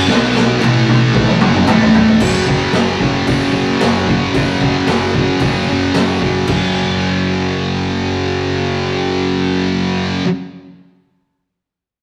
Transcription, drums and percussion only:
0.09 snare
0.34 snare, clap
0.62 clap, high tom
0.88 high tom
1.14 kick, mid tom
1.27 mid tom
1.41 mid tom
1.54 mid tom
1.67 clap, mid tom
1.81 floor tom
1.94 floor tom
2.08 floor tom
2.20 kick, crash
2.48 kick
2.73 snare, open hi-hat
3.01 kick
3.27 kick, open hi-hat
3.81 snare, open hi-hat
4.07 kick
4.34 kick, open hi-hat
4.61 kick
4.87 snare, open hi-hat
5.14 kick
5.40 kick, open hi-hat
5.94 snare, open hi-hat
6.21 kick
6.47 kick, crash

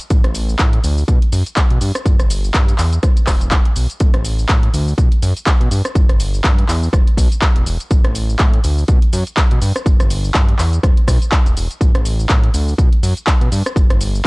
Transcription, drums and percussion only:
0.00 shaker
0.10 kick, closed hi-hat, shaker
0.24 cross-stick, closed hi-hat
0.35 open hi-hat, shaker
0.49 shaker
0.59 kick, clap, closed hi-hat, shaker
0.73 closed hi-hat
0.84 open hi-hat, shaker
0.98 shaker
1.08 kick, closed hi-hat, shaker
1.22 closed hi-hat
1.32 open hi-hat, shaker
1.46 closed hi-hat, shaker
1.56 kick, clap, closed hi-hat, shaker
1.70 closed hi-hat
1.81 open hi-hat, shaker
1.95 cross-stick, closed hi-hat, shaker
2.06 kick, closed hi-hat, shaker
2.20 cross-stick, closed hi-hat, shaker
2.30 open hi-hat, shaker
2.44 shaker
2.54 kick, clap, closed hi-hat, shaker
2.68 closed hi-hat, shaker
2.78 clap, open hi-hat, shaker
2.93 closed hi-hat, shaker
3.03 kick, cross-stick, closed hi-hat, shaker
3.17 closed hi-hat, shaker
3.27 kick, cross-stick, clap, open hi-hat, shaker
3.41 closed hi-hat, shaker
3.51 kick, clap, closed hi-hat, shaker
3.65 closed hi-hat
3.76 open hi-hat, shaker
3.90 closed hi-hat, shaker
4.00 kick, closed hi-hat, shaker
4.14 cross-stick, closed hi-hat
4.25 open hi-hat, shaker
4.39 shaker
4.49 kick, clap, closed hi-hat, shaker
4.63 closed hi-hat
4.74 open hi-hat, shaker
4.88 shaker
4.98 kick, closed hi-hat, shaker
5.12 closed hi-hat
5.22 open hi-hat, shaker
5.37 closed hi-hat, shaker
5.46 kick, clap, closed hi-hat, shaker
5.61 closed hi-hat
5.71 open hi-hat, shaker
5.85 cross-stick, closed hi-hat, shaker
5.95 kick, closed hi-hat, shaker
6.09 cross-stick, closed hi-hat
6.20 open hi-hat, shaker
6.34 shaker
6.44 kick, clap, closed hi-hat, shaker
6.58 closed hi-hat
6.69 clap, open hi-hat, shaker
6.83 shaker
6.93 kick, cross-stick, closed hi-hat, shaker
7.07 closed hi-hat
7.17 kick, open hi-hat, shaker
7.32 closed hi-hat, shaker
7.42 kick, clap, closed hi-hat, shaker
7.56 closed hi-hat
7.66 open hi-hat, shaker
7.80 closed hi-hat, shaker
7.91 kick, closed hi-hat, shaker
8.04 cross-stick, closed hi-hat
8.15 open hi-hat, shaker
8.29 shaker
8.39 kick, clap, closed hi-hat, shaker
8.53 closed hi-hat
8.64 open hi-hat, shaker
8.78 shaker
8.88 kick, closed hi-hat, shaker
9.02 closed hi-hat
9.13 open hi-hat, shaker
9.27 closed hi-hat, shaker
9.37 kick, clap, closed hi-hat, shaker
9.51 closed hi-hat
9.62 open hi-hat, shaker
9.76 cross-stick, closed hi-hat, shaker
9.86 kick, closed hi-hat, shaker
10.00 cross-stick, closed hi-hat, shaker
10.10 open hi-hat, shaker
10.24 shaker
10.34 kick, clap, closed hi-hat, shaker
10.49 closed hi-hat
10.59 clap, open hi-hat, shaker
10.73 closed hi-hat, shaker
10.83 kick, cross-stick, closed hi-hat, shaker
10.97 closed hi-hat
11.08 kick, cross-stick, open hi-hat, shaker
11.22 closed hi-hat, shaker
11.32 kick, clap, closed hi-hat, shaker
11.46 closed hi-hat, shaker
11.57 open hi-hat, shaker
11.71 closed hi-hat, shaker
11.81 kick, closed hi-hat, shaker
11.95 cross-stick, closed hi-hat
12.05 open hi-hat, shaker
12.20 shaker
12.29 kick, clap, closed hi-hat, shaker
12.44 closed hi-hat
12.54 open hi-hat, shaker
12.68 shaker
12.78 kick, closed hi-hat, shaker
12.93 closed hi-hat
13.03 open hi-hat, shaker
13.17 closed hi-hat, shaker
13.27 kick, clap, closed hi-hat, shaker
13.41 closed hi-hat
13.52 open hi-hat, shaker
13.66 cross-stick, closed hi-hat, shaker
13.76 kick, closed hi-hat, shaker
13.90 cross-stick, closed hi-hat
14.01 open hi-hat, shaker
14.15 shaker

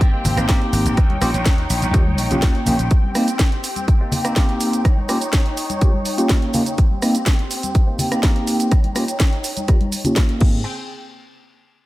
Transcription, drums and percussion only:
0.01 kick, closed hi-hat, tambourine, shaker
0.25 open hi-hat, tambourine, low conga, shaker
0.37 cross-stick, closed hi-hat, tambourine, shaker
0.49 kick, snare, closed hi-hat, shaker
0.61 closed hi-hat, tambourine
0.73 open hi-hat, tambourine, shaker
0.85 closed hi-hat, tambourine, shaker
0.97 kick, cross-stick, closed hi-hat, shaker
1.10 closed hi-hat, tambourine, high conga
1.22 cross-stick, open hi-hat, tambourine, shaker
1.34 closed hi-hat, tambourine, shaker
1.46 kick, snare, closed hi-hat, shaker
1.58 closed hi-hat, tambourine
1.70 open hi-hat, tambourine, shaker
1.82 closed hi-hat, tambourine, high conga, shaker
1.94 kick, closed hi-hat, tambourine, shaker
2.07 high conga
2.18 open hi-hat, tambourine, shaker
2.31 closed hi-hat, tambourine, low conga, shaker
2.42 kick, snare, closed hi-hat, shaker
2.55 closed hi-hat, tambourine
2.66 open hi-hat, tambourine, low conga, shaker
2.79 closed hi-hat, tambourine, shaker
2.91 kick, closed hi-hat, shaker
3.04 high conga
3.15 cross-stick, open hi-hat, tambourine, shaker
3.28 closed hi-hat, tambourine, shaker
3.39 kick, snare, closed hi-hat, shaker
3.52 closed hi-hat
3.64 open hi-hat, tambourine, shaker
3.76 closed hi-hat, tambourine, high conga, shaker
3.88 kick, closed hi-hat, shaker
4.12 open hi-hat, tambourine, low conga, shaker
4.25 cross-stick, closed hi-hat, shaker
4.36 kick, snare, closed hi-hat, tambourine, shaker
4.49 closed hi-hat, tambourine
4.61 open hi-hat, tambourine, shaker
4.73 closed hi-hat, tambourine, shaker
4.85 kick, cross-stick, closed hi-hat, shaker
4.97 high conga
5.09 cross-stick, open hi-hat, shaker
5.21 closed hi-hat, tambourine, shaker
5.33 kick, snare, closed hi-hat, shaker
5.46 closed hi-hat
5.57 open hi-hat, tambourine, shaker
5.70 closed hi-hat, tambourine, high conga, shaker
5.81 kick, closed hi-hat, shaker
5.94 high conga
6.05 open hi-hat, tambourine, shaker
6.18 closed hi-hat, shaker
6.29 kick, snare, closed hi-hat, shaker
6.42 closed hi-hat
6.54 open hi-hat, tambourine, low conga, shaker
6.66 closed hi-hat, tambourine, shaker
6.78 kick, closed hi-hat, shaker
6.91 high conga
7.02 cross-stick, open hi-hat, tambourine, shaker
7.15 closed hi-hat, tambourine, shaker
7.26 kick, snare, closed hi-hat, shaker
7.39 closed hi-hat
7.51 open hi-hat, shaker
7.63 closed hi-hat, tambourine, high conga, shaker
7.75 kick, closed hi-hat, shaker
7.99 open hi-hat, tambourine, low conga, shaker
8.11 cross-stick, closed hi-hat, tambourine, shaker
8.23 kick, snare, closed hi-hat, shaker
8.36 closed hi-hat, tambourine
8.47 open hi-hat, shaker
8.60 closed hi-hat, tambourine, shaker
8.72 kick, cross-stick, closed hi-hat, shaker
8.84 closed hi-hat, tambourine, high conga
8.96 cross-stick, open hi-hat, tambourine, shaker
9.08 closed hi-hat, shaker
9.20 kick, snare, closed hi-hat, tambourine, shaker
9.33 closed hi-hat
9.44 open hi-hat, tambourine, shaker
9.57 closed hi-hat, tambourine, high conga, shaker
9.68 kick, cross-stick, closed hi-hat, shaker
9.81 closed hi-hat, tambourine, high conga
9.92 open hi-hat, tambourine, shaker
10.04 closed hi-hat, tambourine, low conga, shaker
10.16 kick, snare, closed hi-hat, tambourine, shaker
10.29 closed hi-hat, tambourine
10.40 kick, crash, tambourine, low conga
10.53 tambourine

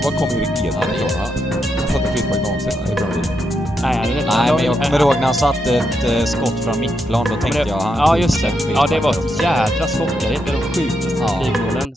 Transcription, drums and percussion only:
0.02 closed hi-hat, cabasa
0.18 cabasa
0.30 cabasa
0.45 cabasa
0.56 kick, closed hi-hat, cabasa
0.71 cabasa
0.82 cross-stick, cabasa
0.98 cabasa
1.09 kick, closed hi-hat, cabasa
1.25 cabasa
1.37 cabasa
1.52 frame drum, cabasa
1.63 kick, closed hi-hat, cabasa
1.77 frame drum, cabasa
1.90 kick, cabasa
2.05 frame drum, cabasa
2.17 closed hi-hat, cabasa
2.33 cabasa
2.45 cabasa
2.59 cabasa
2.70 kick, closed hi-hat, cabasa
2.85 mid tom, cabasa
2.97 cross-stick, cabasa
3.11 frame drum, cabasa
3.24 kick, closed hi-hat, cabasa
3.38 frame drum, cabasa
3.51 cabasa
3.65 kick, mid tom, cabasa
3.77 kick, closed hi-hat, cabasa
3.93 cabasa
4.04 kick, cabasa
4.20 cabasa
4.31 closed hi-hat, cabasa
4.47 cabasa
4.58 cabasa
4.73 cabasa
4.84 kick, closed hi-hat, cabasa
5.00 cabasa
5.11 cross-stick, cabasa
5.27 cabasa
5.38 kick, closed hi-hat, cabasa
5.54 cabasa
5.66 cabasa
5.80 frame drum, cabasa
5.92 kick, closed hi-hat, cabasa
6.07 frame drum, cabasa
6.19 kick, cabasa
6.33 frame drum, cabasa
6.46 closed hi-hat, cabasa
6.62 cabasa
6.73 cabasa
6.88 cabasa
6.99 kick, closed hi-hat, cabasa
7.14 mid tom, cabasa
7.26 cross-stick, cabasa
7.41 frame drum, cabasa
7.52 kick, closed hi-hat, cabasa
7.68 cabasa
7.80 cabasa
7.94 kick, mid tom, cabasa
8.06 kick, closed hi-hat, cabasa
8.22 cabasa
8.33 kick, cabasa
8.49 cabasa
8.60 closed hi-hat, cabasa
8.75 cabasa
8.87 cabasa
9.02 cabasa
9.13 kick, closed hi-hat, cabasa
9.29 cabasa
9.39 cross-stick, cabasa
9.56 cabasa
9.66 kick, closed hi-hat, cabasa
9.82 cabasa
9.94 cabasa
10.08 frame drum, cabasa
10.20 kick, closed hi-hat, cabasa
10.35 frame drum, cabasa
10.47 kick, cabasa
10.61 frame drum, cabasa
10.74 closed hi-hat, cabasa
10.90 cabasa
11.01 cabasa
11.17 cabasa
11.27 kick, closed hi-hat, cabasa
11.43 mid tom, cabasa
11.55 cross-stick, cabasa
11.69 frame drum, cabasa
11.81 kick, closed hi-hat, cabasa

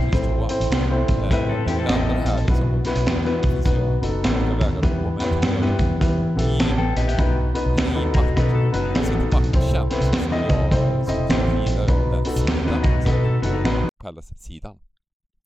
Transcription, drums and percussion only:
0.13 kick, closed hi-hat
0.49 closed hi-hat
0.61 closed hi-hat
0.72 finger snap, snare, closed hi-hat
1.08 kick, closed hi-hat
1.31 kick, closed hi-hat
1.68 closed hi-hat
1.89 finger snap, snare, closed hi-hat
2.26 closed hi-hat
2.38 closed hi-hat
2.48 kick, closed hi-hat
2.85 snare, closed hi-hat
2.96 closed hi-hat
3.06 finger snap, snare, closed hi-hat
3.25 snare
3.43 kick, closed hi-hat
3.65 kick, closed hi-hat
4.03 closed hi-hat
4.24 finger snap, snare, closed hi-hat
4.61 kick, closed hi-hat
4.83 kick, closed hi-hat, muted conga
5.20 snare, closed hi-hat
5.42 finger snap, snare, closed hi-hat, high conga
5.62 snare
5.79 kick, closed hi-hat, low conga
6.01 kick, closed hi-hat, muted conga
6.39 closed hi-hat, muted conga
6.60 finger snap, snare, closed hi-hat, high conga
6.78 high conga
6.97 closed hi-hat
7.09 closed hi-hat
7.18 kick, closed hi-hat, muted conga
7.55 closed hi-hat
7.78 finger snap, snare, closed hi-hat, high conga
8.14 kick, closed hi-hat, low conga
8.37 kick, closed hi-hat, muted conga
8.74 closed hi-hat, muted conga
8.95 finger snap, snare, closed hi-hat, high conga
9.14 high conga
9.32 kick, closed hi-hat
9.44 closed hi-hat
9.53 kick, closed hi-hat, muted conga
9.91 snare, closed hi-hat
10.02 closed hi-hat
10.13 finger snap, snare, closed hi-hat, high conga
10.31 snare
10.49 kick, closed hi-hat, low conga
10.71 kick, closed hi-hat, muted conga
11.08 closed hi-hat, muted conga
11.29 finger snap, snare, closed hi-hat, high conga
11.48 high conga
11.67 closed hi-hat
11.88 kick, closed hi-hat, muted conga
12.25 closed hi-hat
12.36 closed hi-hat
12.47 finger snap, snare, closed hi-hat, high conga
12.66 snare
12.84 kick, closed hi-hat, low conga
13.06 kick, closed hi-hat, muted conga
13.43 closed hi-hat, muted conga
13.65 finger snap, snare, high conga
13.84 high conga

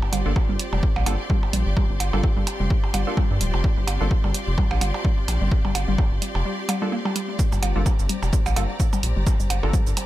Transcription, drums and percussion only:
0.02 percussion blips
0.13 closed hi-hat, percussion blips
0.36 kick, percussion blips
0.59 closed hi-hat
0.73 percussion blips
0.83 kick
0.96 percussion blips
1.06 closed hi-hat, percussion blips
1.30 kick
1.43 percussion blips
1.53 closed hi-hat
1.77 kick, percussion blips
2.00 closed hi-hat, percussion blips
2.13 percussion blips
2.24 kick
2.47 closed hi-hat, percussion blips
2.70 kick
2.84 percussion blips
2.94 closed hi-hat, percussion blips
3.17 kick, percussion blips
3.41 closed hi-hat
3.54 percussion blips
3.64 kick
3.87 closed hi-hat, percussion blips
4.11 kick
4.24 percussion blips
4.34 closed hi-hat
4.58 kick, percussion blips
4.71 percussion blips
4.81 closed hi-hat, percussion blips
4.94 percussion blips
5.05 kick
5.28 closed hi-hat, percussion blips
5.51 kick
5.65 percussion blips
5.75 closed hi-hat, percussion blips
5.98 kick, percussion blips
6.22 closed hi-hat
6.35 percussion blips
6.69 closed hi-hat, percussion blips
7.05 percussion blips
7.16 closed hi-hat
7.39 kick, shaker
7.52 percussion blips, shaker
7.63 closed hi-hat, percussion blips
7.86 kick, percussion blips, shaker
7.99 shaker
8.09 closed hi-hat
8.23 percussion blips, shaker
8.33 kick, shaker
8.46 percussion blips, shaker
8.56 closed hi-hat, percussion blips
8.80 kick, shaker
8.93 percussion blips, shaker
9.03 closed hi-hat
9.27 kick, percussion blips, shaker
9.40 shaker
9.50 closed hi-hat, percussion blips
9.63 percussion blips
9.73 kick, shaker
9.87 shaker
9.97 closed hi-hat, percussion blips

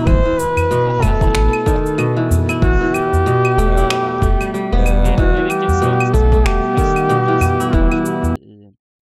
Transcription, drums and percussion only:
0.07 kick, cabasa, claves
0.39 cabasa
0.56 udu, cabasa, claves
0.72 cabasa
1.02 kick, udu, cabasa, claves
1.21 kick, cabasa
1.35 finger snap, cabasa
1.53 claves
1.66 kick, cabasa
1.86 cabasa
1.99 cabasa, claves
2.31 udu, cabasa
2.49 cabasa, claves
2.62 kick, cabasa
2.94 cabasa, claves
3.13 udu, cabasa
3.27 cabasa
3.45 claves
3.59 cabasa
3.77 cabasa
3.90 finger snap, cabasa, claves
4.21 kick, udu, cabasa
4.41 cabasa, claves
4.55 cabasa
4.86 cabasa, claves
5.05 cabasa
5.18 kick, cabasa
5.50 cabasa, claves
5.68 udu, cabasa
5.83 cabasa
6.00 claves
6.13 kick, udu, cabasa
6.32 kick, cabasa
6.46 finger snap, cabasa, claves
6.77 kick, cabasa
6.96 cabasa, claves
7.10 cabasa
7.41 udu, cabasa, claves
7.60 cabasa
7.73 kick, cabasa
7.92 claves
8.05 cabasa
8.23 udu, cabasa

